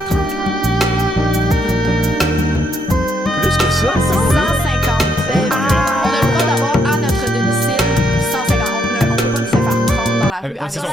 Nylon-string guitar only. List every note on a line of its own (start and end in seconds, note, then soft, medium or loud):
0.10 1.11 G3 medium
0.10 1.12 A#3 medium
0.10 1.12 D4 medium
0.10 1.13 D#4 medium
0.10 1.13 A#4 medium
1.16 1.81 G3 medium
1.16 1.82 A#3 medium
1.16 1.82 D4 medium
1.16 1.82 D#4 medium
1.16 1.82 A#4 medium
1.84 2.85 G3 medium
1.84 2.86 A#3 medium
1.84 2.86 D4 medium
1.84 2.87 D#4 medium
1.84 2.87 D5 medium
2.88 3.90 G3 medium
2.88 3.90 C4 medium
2.88 3.91 D#4 medium
2.88 3.91 F4 medium
2.92 3.92 A4 medium
3.94 4.60 G3 medium
3.94 4.60 C4 medium
3.94 4.61 D#4 medium
3.94 4.61 F4 medium
3.94 4.61 A4 medium
5.34 5.65 G3 medium
5.34 5.65 C4 medium
5.34 5.66 D#4 medium
5.34 5.66 F4 medium
5.34 5.66 A4 loud
5.68 6.70 G3 medium
5.68 6.70 A#3 medium
5.68 6.70 D4 medium
5.68 6.71 F4 medium
5.68 6.72 A#4 medium
6.74 7.40 G3 medium
6.74 7.40 A#3 medium
6.74 7.40 D4 medium
6.74 7.40 F4 medium
6.74 7.41 A#4 medium
7.43 8.44 G3 medium
7.43 8.44 A#3 medium
7.43 8.45 D4 medium
7.43 8.45 F4 medium
7.47 8.46 D5 medium
8.47 9.49 G3 medium
8.47 9.49 A#3 medium
8.47 9.50 D4 medium
8.47 9.50 F4 medium
8.47 9.50 A#4 medium
9.52 10.19 G3 medium
9.52 10.19 A#3 medium
9.52 10.19 D4 medium
9.52 10.19 F4 medium
9.52 10.20 A#4 medium
10.22 10.30 G3 medium
10.22 10.30 A#3 medium
10.22 10.30 D4 medium
10.22 10.30 F4 medium
10.22 10.30 D5 medium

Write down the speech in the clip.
30 grammes. 22. Plus que ça? C'est plus? 150. Oh my on a le droit d'avoir à notre domicile 150. On, ne, on peut pas se faire prendre dans la rue Euh, avec c'est ça.